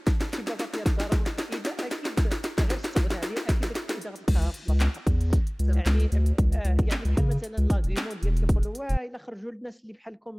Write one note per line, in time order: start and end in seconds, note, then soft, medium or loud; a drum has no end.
0.07 kick loud
0.07 snare loud
0.07 closed hi-hat medium
0.21 snare loud
0.21 closed hi-hat medium
0.33 snare loud
0.33 closed hi-hat medium
0.47 snare loud
0.47 closed hi-hat medium
0.59 snare loud
0.59 closed hi-hat medium
0.74 snare loud
0.74 closed hi-hat medium
0.86 kick loud
0.86 snare loud
0.86 closed hi-hat medium
1.00 snare loud
1.00 closed hi-hat medium
1.12 kick loud
1.12 snare loud
1.12 closed hi-hat loud
1.26 snare loud
1.26 closed hi-hat medium
1.38 snare loud
1.38 closed hi-hat medium
1.52 snare loud
1.52 closed hi-hat medium
1.65 snare loud
1.65 closed hi-hat medium
1.79 snare loud
1.79 closed hi-hat medium
1.91 snare loud
1.91 closed hi-hat medium
2.05 snare loud
2.05 closed hi-hat medium
2.17 kick loud
2.17 snare loud
2.17 closed hi-hat medium
2.31 snare loud
2.31 closed hi-hat medium
2.44 snare loud
2.44 closed hi-hat medium
2.58 kick loud
2.58 snare loud
2.58 closed hi-hat medium
2.70 snare loud
2.70 closed hi-hat medium
2.84 snare loud
2.84 closed hi-hat medium
2.96 kick loud
2.96 snare loud
2.96 closed hi-hat medium
3.10 snare loud
3.10 closed hi-hat medium
3.23 snare loud
3.23 closed hi-hat loud
3.36 snare loud
3.36 closed hi-hat medium
3.49 kick loud
3.49 snare loud
3.49 closed hi-hat medium
3.63 snare loud
3.63 closed hi-hat medium
3.75 snare loud
3.75 closed hi-hat medium
3.89 snare loud
3.89 closed hi-hat medium
4.01 closed hi-hat medium
4.16 closed hi-hat medium
4.28 4.48 C#2 loud
4.28 kick loud
4.28 closed hi-hat medium
4.28 crash loud
4.42 closed hi-hat medium
4.54 closed hi-hat medium
4.68 4.88 C#2 loud
4.68 closed hi-hat medium
4.80 snare loud
4.80 clap loud
4.80 closed hi-hat loud
4.94 closed hi-hat medium
5.07 5.38 E2 loud
5.07 kick loud
5.07 closed hi-hat medium
5.21 closed hi-hat medium
5.33 kick loud
5.33 closed hi-hat loud
5.47 closed hi-hat medium
5.59 5.80 C#2 loud
5.59 closed hi-hat medium
5.73 closed hi-hat medium
5.86 6.06 C#2 loud
5.86 snare loud
5.86 clap loud
5.86 closed hi-hat medium
6.00 closed hi-hat medium
6.12 6.32 D2 medium
6.12 closed hi-hat medium
6.26 closed hi-hat medium
6.38 6.59 C#2 loud
6.38 kick loud
6.38 closed hi-hat medium
6.52 closed hi-hat medium
6.65 6.85 C#2 loud
6.65 closed hi-hat medium
6.79 kick loud
6.79 closed hi-hat medium
6.91 snare medium
6.91 clap loud
6.91 closed hi-hat loud
7.05 7.15 C#2 loud
7.05 closed hi-hat medium
7.17 7.38 C#3 loud
7.17 kick loud
7.17 closed hi-hat medium
7.31 closed hi-hat medium
7.44 closed hi-hat loud
7.57 7.67 C#2 medium
7.57 closed hi-hat medium
7.70 kick loud
7.70 closed hi-hat medium
7.84 7.93 E1 medium
7.84 closed hi-hat medium
7.97 snare loud
7.97 clap loud
7.97 closed hi-hat medium
8.11 closed hi-hat medium
8.22 8.63 E1 loud
8.22 closed hi-hat medium
8.37 closed hi-hat medium
8.49 kick loud
8.49 closed hi-hat medium
8.63 closed hi-hat medium
8.75 closed hi-hat medium
8.89 8.97 E1 loud
8.89 closed hi-hat medium